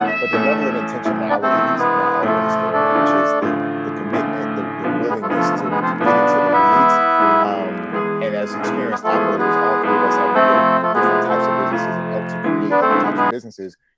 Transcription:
0.07 E5
0.31 A1 A2 E3 A3 C#4 A4
1.05 A1 A2 C3 E3 A3 E4
1.29 B3 D4
1.42 A3 C4
1.51 E1 E2 C3 E3 E4
1.78 G#3 B3
2.21 A1 A2 C3 A3 E4
2.26 F3 A3
2.71 G1 A3 D4
2.78 F#1
2.82 G1
2.88 G#1
2.94 A1 A2 D3 F3 A3 F4
3.41 A1 A2 D3 F3 A3 F4
4.12 A1 A2 D3 F3 A3 F4
4.83 B1 B2 D3 F3 B3 F4
5.09 G#3 B3
5.22 F3 A3
5.28 F1 F2 D3 F3 G#3 B3 F4
5.36 F3 A3
5.58 G#3 B3
5.64 A3
5.70 G#3 B3
5.81 F3 C4
5.99 B1 B2 D3 F3 B3
6.03 B3 D4 F4
6.52 B3 E4
6.72 E2 E3 G#3 B3 G#4
7.18 B1 B2 E3 G#3 B3 G#4
7.92 E2 E3 G#3 B3 G#4
8.41 A1
8.48 G#1
8.53 A1
8.59 A#1
8.63 B1 B2 E3 G#3 B3 G#4
8.91 G#3 B3
9.03 F3 A3
9.10 E2 E3 G#3 B3 G#4
9.39 G#3 B3
9.81 B1 B2 E3 G#3 B3
9.86 G#3 B3 G#4
10.32 D2 D#2 A3 C4
10.42 D#2
10.48 E2
10.54 F2 C3 F3 A3 F4
10.82 F3 A3
10.94 G#3 B3
10.99 C2 C3 F3 A3
11.03 C2 F4
11.28 A3 C4
11.70 F2 C3 F3 A3 F4
12.44 E2 D3 E3 G#3 B3 E4
12.70 B3 D4
12.81 A3 C4
12.89 B1 B2 D3 G#3 B3 E4
13.03 G#3 B3
13.17 G#3 B3

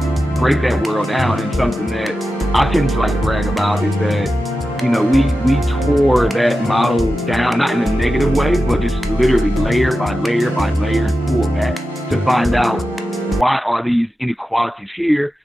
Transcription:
Already playing: D2 D3 F3 C4 E5
0.00 D3 C4 E4, open hi-hat, shaker
0.05 F4
0.16 kick, open hi-hat, shaker
0.36 open hi-hat, low conga
0.51 high bongo, shaker
0.70 open hi-hat, shaker
0.85 finger snap, open hi-hat, shaker
1.04 open hi-hat, shaker
1.19 G2, low conga, shaker
1.38 open hi-hat, high bongo, shaker
1.51 G1 F3 G3 A#3 F4 G4 A4 A#4, kick, open hi-hat, shaker
1.72 open hi-hat, shaker
1.87 kick, shaker
2.05 G3 F4 A4 A#4, finger snap, shaker
2.21 open hi-hat, shaker
2.40 G1, open hi-hat, high bongo, shaker
2.55 kick, shaker
2.72 G3 F4, open hi-hat, shaker
2.76 A4 A#4
2.89 open hi-hat, shaker
3.08 open hi-hat
3.23 kick, high bongo, low conga, shaker
3.43 open hi-hat, shaker
3.57 G2, finger snap, open hi-hat, shaker
3.77 open hi-hat, shaker
3.92 shaker
4.11 open hi-hat, high bongo, low conga, shaker
4.24 C2 C3 D3 A#3 C4 F4 F5, kick, open hi-hat, shaker
4.45 open hi-hat, shaker
4.60 kick, shaker
4.77 C3 A#3 F4 D5, finger snap, shaker
4.94 open hi-hat, shaker
5.13 C2, open hi-hat, high bongo, shaker
5.28 kick, shaker
5.46 C3 A#3 F4 F5, open hi-hat, shaker
5.62 kick, open hi-hat, shaker
5.82 open hi-hat, low conga, shaker
5.96 kick, high bongo, shaker
6.14 G1 C3 A#3 F4 E5, open hi-hat, shaker
6.31 finger snap, open hi-hat, shaker
6.48 C3 A#3 F4 E5, open hi-hat, shaker
6.63 C3 A#3 F4 F5, low conga, shaker
6.84 open hi-hat, high bongo, shaker
6.98 F1 F3 A3 E4 G4 A4 E5, kick, open hi-hat, shaker
7.18 open hi-hat, shaker
7.33 kick, shaker
7.51 F3 E4 G4 A4, finger snap, shaker
7.67 open hi-hat, shaker
7.86 F1, open hi-hat, high bongo, shaker
8.01 kick, shaker
8.17 F3 E4, open hi-hat
8.21 G4 A4, shaker
8.35 open hi-hat, shaker
8.54 open hi-hat
8.69 kick, high bongo, low conga, shaker
8.89 open hi-hat, shaker
9.03 D1, finger snap, open hi-hat, shaker
9.23 open hi-hat, shaker
9.38 D3 C4, shaker
9.56 open hi-hat, high bongo, low conga, shaker
9.69 D2 D3 C4 E4 F4, kick, open hi-hat, shaker
9.91 open hi-hat, shaker
10.05 kick, shaker
10.23 D3 C4 E4 F4, finger snap, shaker
10.40 open hi-hat, shaker
10.59 D2, open hi-hat, high bongo, shaker
10.74 kick, shaker
10.90 D3 C4
10.94 E4 F4, open hi-hat, shaker
11.08 kick, open hi-hat, shaker
11.28 open hi-hat, low conga
11.43 high bongo, shaker
11.62 open hi-hat, shaker
11.76 finger snap, open hi-hat, shaker
11.96 open hi-hat, shaker
12.11 G2, low conga, shaker
12.30 open hi-hat, high bongo, shaker
12.43 G1 G3 A#3 F4 G4 A4 A#4, kick, open hi-hat, shaker
12.64 open hi-hat, shaker
12.78 kick, shaker
12.96 G3 F4 A4 A#4, finger snap, shaker
13.13 open hi-hat, shaker
13.32 G1, open hi-hat, high bongo, shaker

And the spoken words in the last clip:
break that world down. And something that I tend to like to brag about is that, you know, we, we tore that model down, not in a negative way, but just literally layer by layer by layer and pull back to find out why are these inequalities here?